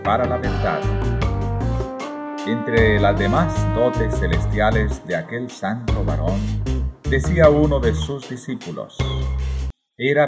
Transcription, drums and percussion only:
0.05 floor tom medium
0.24 floor tom medium
0.43 crash medium
0.81 closed hi-hat medium
1.02 closed hi-hat medium
1.02 high bongo medium
1.22 kick loud
1.22 cross-stick loud
1.22 closed hi-hat loud
1.41 closed hi-hat medium
1.41 high bongo soft
1.60 open hi-hat medium
1.60 high bongo medium
1.60 low bongo medium
1.80 closed hi-hat soft
1.80 high bongo medium
1.99 cross-stick medium
1.99 closed hi-hat medium
2.38 closed hi-hat medium
2.77 kick loud
2.77 cross-stick loud
2.77 closed hi-hat medium
2.77 high bongo medium
2.97 closed hi-hat medium
2.97 high bongo medium
3.16 open hi-hat medium
3.16 low bongo medium
3.36 closed hi-hat medium
3.55 closed hi-hat medium
3.93 closed hi-hat medium
4.13 closed hi-hat soft
4.13 high bongo medium
4.33 kick loud
4.33 cross-stick loud
4.33 closed hi-hat loud
4.52 closed hi-hat medium
4.52 high bongo soft
4.71 closed hi-hat medium
4.71 low bongo medium
4.91 closed hi-hat soft
4.91 high bongo medium
5.10 closed hi-hat medium
5.49 closed hi-hat medium
5.88 kick loud
5.88 cross-stick loud
5.88 closed hi-hat loud
5.88 high bongo medium
6.08 closed hi-hat medium
6.08 high bongo medium
6.27 open hi-hat medium
6.27 low bongo medium
6.47 closed hi-hat medium
6.66 closed hi-hat medium
7.04 closed hi-hat medium
7.24 closed hi-hat medium
7.24 high bongo medium
7.44 kick loud
7.44 cross-stick loud
7.44 closed hi-hat loud
7.63 closed hi-hat medium
7.63 high bongo medium
7.83 closed hi-hat medium
7.83 high bongo medium
7.83 low bongo medium
8.02 closed hi-hat soft
8.02 high bongo medium
8.22 closed hi-hat medium
8.61 closed hi-hat medium
8.99 kick loud
8.99 cross-stick loud
8.99 closed hi-hat loud
8.99 high bongo medium
9.19 closed hi-hat medium
9.19 high bongo medium
9.39 open hi-hat medium
9.39 low bongo medium
9.59 closed hi-hat medium

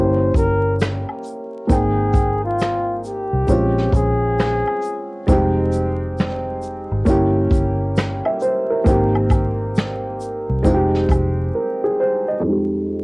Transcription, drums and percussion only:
0.34 kick medium
0.34 closed hi-hat soft
0.34 shaker soft
0.80 finger snap medium
0.80 snare loud
0.80 closed hi-hat medium
0.80 shaker medium
1.09 high woodblock medium
1.24 shaker soft
1.26 shaker soft
1.69 kick loud
1.69 closed hi-hat medium
1.69 shaker medium
2.13 kick loud
2.13 closed hi-hat soft
2.13 shaker soft
2.15 shaker medium
2.59 finger snap medium
2.59 snare medium
2.59 closed hi-hat medium
2.59 shaker medium
3.04 shaker soft
3.48 kick medium
3.48 closed hi-hat medium
3.48 shaker medium
3.78 snare soft
3.92 kick medium
3.92 closed hi-hat soft
3.92 shaker soft
3.95 shaker soft
4.38 finger snap medium
4.38 snare loud
4.38 closed hi-hat medium
4.38 shaker medium
4.67 high woodblock medium
4.82 shaker soft
4.84 shaker medium
5.28 kick loud
5.28 closed hi-hat medium
5.28 shaker medium
5.72 closed hi-hat soft
5.72 shaker soft
5.72 shaker medium
6.18 finger snap medium
6.18 snare loud
6.18 closed hi-hat medium
6.18 shaker medium
6.62 shaker soft
7.06 kick medium
7.06 closed hi-hat medium
7.06 shaker medium
7.51 kick loud
7.51 closed hi-hat soft
7.51 shaker soft
7.53 shaker soft
7.97 finger snap loud
7.97 snare loud
7.97 closed hi-hat medium
7.97 shaker medium
8.25 high woodblock medium
8.40 shaker soft
8.42 shaker medium
8.86 kick loud
8.86 closed hi-hat medium
8.86 shaker medium
9.15 high woodblock medium
9.30 kick loud
9.30 high woodblock medium
9.30 shaker soft
9.30 shaker medium
9.76 finger snap medium
9.76 snare medium
9.76 closed hi-hat medium
9.76 shaker medium
10.21 shaker soft
10.65 kick medium
10.65 closed hi-hat medium
10.65 shaker medium
10.95 snare soft
11.09 kick medium
11.09 closed hi-hat soft
11.09 high woodblock medium
11.09 shaker soft
11.11 shaker soft

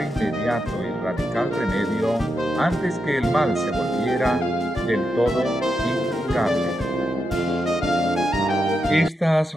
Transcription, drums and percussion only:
0.16 concert bass drum medium
0.16 snare medium
0.50 snare medium
0.67 concert bass drum medium
0.67 snare medium
1.18 concert bass drum loud
1.18 snare medium
1.18 crash soft
1.52 snare medium
1.68 concert bass drum medium
1.68 snare medium
2.20 concert bass drum loud
2.20 snare medium
2.54 snare medium
2.72 concert bass drum medium
2.72 snare medium
3.23 concert bass drum medium
3.23 snare medium
3.23 crash soft
3.57 snare medium
3.74 concert bass drum medium
3.74 snare medium
4.25 concert bass drum medium
4.25 snare medium
4.60 snare medium
4.77 concert bass drum medium
4.77 snare medium
5.27 concert bass drum medium
5.27 snare medium
5.27 crash soft
5.62 snare medium
5.79 concert bass drum medium
5.79 snare medium
6.30 concert bass drum medium
6.30 snare medium
6.80 concert bass drum medium
6.80 snare medium
7.31 concert bass drum medium
7.31 snare medium
7.31 crash medium
7.65 snare medium
7.83 concert bass drum medium
7.83 snare medium
8.33 concert bass drum medium
8.33 snare medium
8.68 snare medium
8.84 concert bass drum medium
8.84 snare medium

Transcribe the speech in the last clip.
inmediato y radical remedio antes que el mal se volviera del todo incurable. Estas